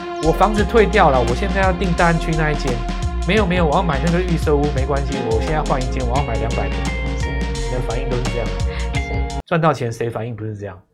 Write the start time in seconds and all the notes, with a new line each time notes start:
Already playing: F4
0.23 F1, closed hi-hat
0.43 closed hi-hat
0.57 A#1 F3 C4 G#4, kick, closed hi-hat
0.77 closed hi-hat
0.93 snare, closed hi-hat
1.09 F3 C4
1.14 G4, snare
1.27 snare, closed hi-hat, darbuka tek
1.49 snare
1.63 kick, closed hi-hat
1.84 snare
1.98 F1, open hi-hat
2.33 F1, closed hi-hat
2.54 snare
2.67 snare, closed hi-hat, darbuka tek
2.89 snare
3.02 A#1, kick, closed hi-hat
3.22 closed hi-hat
3.36 A#1 F3 C4 G#4, kick, closed hi-hat
3.57 kick
3.72 closed hi-hat
3.90 A#1 F3 C4 G#4, snare
4.07 snare, closed hi-hat, darbuka tek
4.28 snare
4.42 kick, closed hi-hat
4.64 snare
4.77 kick, closed hi-hat
4.97 closed hi-hat
5.09 F3 C4, closed hi-hat
5.14 G#4, snare
5.31 kick, closed hi-hat
5.47 F1, closed hi-hat, darbuka tek
5.66 snare, closed hi-hat
5.81 A#1, closed hi-hat
6.00 A#1, closed hi-hat
6.15 A#1 C#3 A#3 G#4 A#4 C#5, kick, closed hi-hat
6.35 closed hi-hat
6.51 C#5, snare, closed hi-hat
6.67 C#3 A#3
6.72 G4, snare
6.85 C5, snare, closed hi-hat, darbuka tek
7.06 snare
7.20 A#4, kick, closed hi-hat
7.41 snare
7.55 F1, open hi-hat
7.90 F1, closed hi-hat
8.12 snare
8.25 C#5, snare, closed hi-hat, darbuka tek
8.46 snare
8.60 A#1, kick, closed hi-hat
8.80 closed hi-hat
8.94 A#1 C#3 A#3 G#4 F5, kick, closed hi-hat
9.14 kick
9.30 closed hi-hat